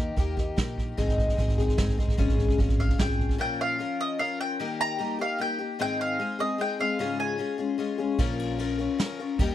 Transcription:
Already playing: D#2 D#3 A#3 D#4 G4
0.17 D#2 D#3 A#3 D#4 G4, kick, closed hi-hat
0.37 A#3 D#4 G4, kick
0.56 A#1 D#3 A#3 D#4 G4, kick, snare, closed hi-hat
0.78 kick
0.97 G#1 G#2 D#3 G#3 C4 D#4 G#4, kick, closed hi-hat
1.08 kick
1.18 kick
1.28 kick
1.37 G#1 G#3 C4 D#4 G#4, kick, closed hi-hat
1.48 kick
1.58 G#3 C4 D#4 G#4, kick
1.68 kick
1.77 G#2 G#3 C4 D#4 G#4, kick, snare, closed hi-hat
1.88 kick
1.98 G#3 C4 D#4 G#4, kick
2.08 kick
2.17 G#1 G#2 C#3 G#3 C#4 F4 G#4, kick
2.28 kick
2.38 kick
2.49 kick
2.58 G#1 G#3 C#4 F4 G#4, kick
2.69 kick
2.79 F5, kick
2.89 kick
2.98 G#1 G#3 C#4 F4 G#4 G5, kick, snare
3.09 kick
3.19 kick
3.29 kick
3.38 A#2 F3 C#4 F4 A#4 G5
3.61 F5
3.79 F3 C#4 F4 A#4
4.01 D#5
4.19 F3 C#4 F4 A#4 F5
4.41 G5
4.59 D#3 G3 A#3 D#4 G4
4.81 A#5
4.98 G3 A#3 D#4 G4
5.19 A#3 D#4 G4 F5
5.38 G3 A#3 D#4 G4 G5
5.59 A#3 D#4 G4
5.79 G#2 D#3 G#3 C4 D#4 G#4 G5
6.01 F5
6.19 G#3 C4 D#4 G#4
6.39 G#3 C4 D#4 G#4 D#5
6.58 G#3 C4 D#4 G#4 G5
6.79 G#3 C4 D#4 G#4 F5
6.99 G#2 C#3 G#3 C#4 F4 G#4
7.20 G#5
7.38 G#3 C#4 F4 G#4
7.58 G#3 C#4 F4 G#4
7.78 G#3 C#4 F4 G#4
7.98 G#3 C#4 F4 G#4
8.18 A#1 A#2 F3 C#4 F4 A#4, kick, ride
8.39 ride
8.58 F3 C#4 F4 A#4, ride
8.78 C#4 F4 A#4
8.99 F3 C#4 F4 A#4, snare, ride
9.19 C#4 F4 A#4
9.39 D#2 D#3 G3 A#3 D#4 G4, kick, ride

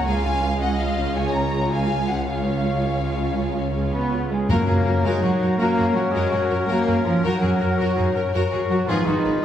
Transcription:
0.05 C#2 F4 G#4 F5 G#5
0.23 C#4 F4 G#5
0.42 F4 G#4
0.60 C#4 F4 D#5 F#5
0.78 F4 G#4 F5
0.97 C#4 F4
1.15 F4 G#4 C#5 G#5
1.32 C#4 F4 A#5
1.51 F4 G#4
1.70 C#4 F4 F5 G#5
1.89 F4 G#4
2.08 C#4 F4 F#5
2.26 F4 G#4 C#5 F5
2.45 C#4 F4
2.64 F4 G#4
2.82 C#4 F4
3.01 F4 G#4
3.19 C#4 F4
3.37 F4 G#4
3.56 C#4 F4
3.75 F4 G#4
3.92 B3 C#4 F4 B4 B5
4.12 F4 G#4
4.31 G#3 C#4 F4 G#4 G#5
4.49 F#2 A#3 C#4 F#4 A#4 C#5 A#5
4.67 F#2 A#3 F#4 G#4 A#4 A#5
4.86 F#2 F#4 A#4
5.02 F#2 G#3 D#4 F#4 G#4 A#4 G#5
5.22 F#2 F#3 F#4 G#4 F#5
5.41 F#2 F#4 A#4
5.58 F#2 A#3 C#4 F#4 A#4 C#5 A#5
5.76 F#2 F#4 G#4
5.95 F#2 F#3 F#4 A#4 F#5
6.12 F#2 G#3 F#4 G#4 A#4 G#5
6.30 F#2 F#3 F#4 G#4 F#5
6.50 F#2 F#4 A#4
6.65 F#2 A#3 F#4 A#4 C#5
6.70 F#4 A#5
6.86 F#2 F#4 G#4
7.04 F#2 F3 F4 F#4 A#4 F5
7.23 F#2 F#3 D#4 F#4 A#4 C#5 F#5
7.41 F#2 C#4 F#4 G#4
7.60 F#2 F#4 A#4
7.79 F#2 F#4 A#4
7.96 F#2 D#4 F#4 G#4
8.15 F#2 C#4 F#4 A#4
8.33 F#2 F#4 A#4
8.52 F#2 F#4 G#4
8.70 F#2 F#3 F#4 A#4 F#5
8.87 G#1 F3 D#4 F4 G#4 B4 F5
9.06 G#1 D#3 D#4 F#4 D#5
9.24 G#1 D#4 G#4

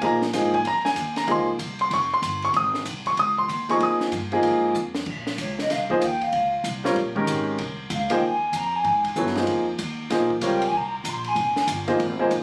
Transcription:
0.01 A#2 F3 A#3 D#4 G#4 A#5, ride
0.22 snare
0.33 G#2 F3 A#3 D#4 G#4, snare, hi-hat pedal, ride
0.54 G#5, kick, ride
0.65 F2 A#5, ride
0.85 G#5, snare
0.96 D#2, hi-hat pedal, ride
1.16 A#5, snare, ride
1.27 C#2 F3 A#3 D#4 G#4, ride
1.31 C6
1.59 C2, hi-hat pedal, ride
1.79 C6, ride
1.90 F1 C#6, ride
2.14 C6
2.22 G1, hi-hat pedal, ride
2.42 C#6, ride
2.54 G#1 D#6, ride
2.74 snare
2.85 C2, hi-hat pedal, ride
3.06 C#6, kick, ride
3.17 C#2 D#6, ride
3.38 C6, kick
3.48 D#2, hi-hat pedal, ride
3.69 F3 A#3 D#4 G#4 C#6, ride
3.80 F2 D#6, ride
4.00 snare
4.12 G2, hi-hat pedal, ride
4.32 F3 A#3 D#4 G#4, ride
4.43 G#2, ride
4.75 F2, hi-hat pedal
4.95 snare
5.06 A#1, kick, crash
5.27 snare
5.38 C#2 C#5, hi-hat pedal, ride
5.59 D#5, snare
5.70 C2 F5, snare, ride
5.90 F3 A#3 D#4 G#4 C5, kick
6.01 D#2 G5, hi-hat pedal, ride
6.21 F5, kick, ride
6.32 C#2, ride
6.64 C2, hi-hat pedal, ride
6.84 G3 C4 F4 A#4 C#5, snare
6.96 A#1, ride
7.15 D#3 G#3 C#4 G4 A#4, kick
7.27 G#1, hi-hat pedal, ride
7.58 C2, ride
7.90 C#2 F5, hi-hat pedal, ride
8.10 F3 A#3 D#4 G#4 C5 G5, ride
8.21 D#2
8.26 G#5
8.53 F2 A#5, hi-hat pedal, ride
8.75 G#5
8.84 G#2, ride
9.04 kick, ride
9.16 G2 F#3 B3 E4 A4 C#5, hi-hat pedal
9.27 snare
9.35 F3 A#3 D#4 G#4 C5, snare, ride
9.47 F2, ride
9.79 D#2, hi-hat pedal, ride
10.10 A#1 F3 A#3 D#4 G#4 C5, snare, ride
10.30 kick
10.41 C#2 G3 C4 F4 A#4 C#5 G5, hi-hat pedal, ride
10.62 G#5, ride
10.72 C2
10.77 A#5
11.04 A#1, hi-hat pedal, ride
11.08 C6
11.24 G#5, ride
11.35 F1, ride
11.56 snare
11.67 G1, hi-hat pedal, ride
11.88 F3 A#3 D#4 G#4 C5, ride
11.99 G#1, ride
12.19 F3 A#3 D#4 G#4 C5, kick
12.31 A#1, hi-hat pedal, ride

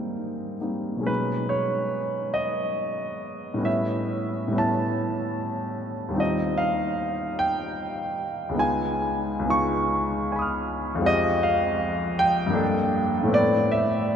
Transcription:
Already playing: G3 A#3 C4 D#4 G#4
0.61 G3 A#3 C4 D#4
0.96 B2 F#3
1.01 G#3 C#4
1.06 D#4 B4
1.49 C#5
2.34 D#5
3.54 A2 G3 B3
3.61 C#4 E4
3.65 E5
4.48 A2 G3
4.53 B3 C#4
4.58 E4 A5
6.08 D#2 G3
6.14 C4 D#4 F4
6.20 D#5
6.58 F5
7.39 G5
8.49 C#2 G#3
8.54 B3 D#4
8.59 F4 G#5
9.39 C#2 G#3
9.45 B3 D#4
9.50 F4 C#6
10.32 G#5 B5
10.39 D#6 F6
10.95 F2 G#3
11.00 C4 F4
11.06 G4 D#5
11.43 F5
12.19 G5
12.47 G2 A#3
12.53 D4 A4
13.23 A2 A3
13.28 B3 C4
13.33 B4 D5
13.72 E5

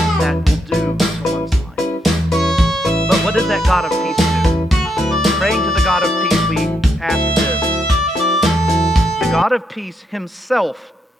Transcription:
Already playing: E2 A4
0.19 G3 C#4 E4 B4, closed hi-hat
0.47 A1, kick, closed hi-hat
0.72 A1 G3 C#4 E4 B4, closed hi-hat
1.00 snare, closed hi-hat, tambourine
1.25 G3 C#4 E4 B4, closed hi-hat
1.52 kick, closed hi-hat
1.78 G3 C#4 E4 B4, closed hi-hat
2.05 E2, snare, closed hi-hat, tambourine
2.32 G3 C#4 E4 B4 C#5, closed hi-hat
2.58 A1, kick, closed hi-hat
2.74 muted fingered electric bass stroke
2.85 A1 G3 C#4 E4 B4 E5, closed hi-hat
3.11 snare, closed hi-hat, tambourine
3.37 G3 C#4 E4 B4, closed hi-hat
3.42 B4
3.65 A4, kick, closed hi-hat
3.91 G3 C#4 E4 B4, closed hi-hat
4.18 E2 A4, snare, closed hi-hat, tambourine
4.44 G3 C#4 E4 B4, kick, closed hi-hat
4.71 D2 F#4, kick, closed hi-hat
4.86 A4
4.97 D2 F#3 C4 E4 A4 B4, closed hi-hat
5.13 D5
5.24 snare, closed hi-hat, tambourine
5.41 E5
5.50 F#3 C4 E4 A4 D5, closed hi-hat
5.78 kick, closed hi-hat
6.03 F#3 C4 E4 A4, closed hi-hat
6.31 A1, snare, closed hi-hat, tambourine
6.56 F#3 C4 E4 A4, closed hi-hat
6.84 D2, kick, closed hi-hat
7.09 D2 F#3 C4 E4 A4 E5, closed hi-hat
7.36 snare, closed hi-hat, tambourine
7.62 F#3 C4 E4 A4, closed hi-hat
7.90 D5, kick, closed hi-hat
8.08 E5
8.15 F#3 C4 E4 A4, closed hi-hat
8.20 D5
8.43 E2 A4, snare, closed hi-hat, tambourine
8.68 F#3 C4 E4 A4, closed hi-hat
8.96 A1, kick, closed hi-hat
9.21 A1 E3 B3 C#4 G4, closed hi-hat

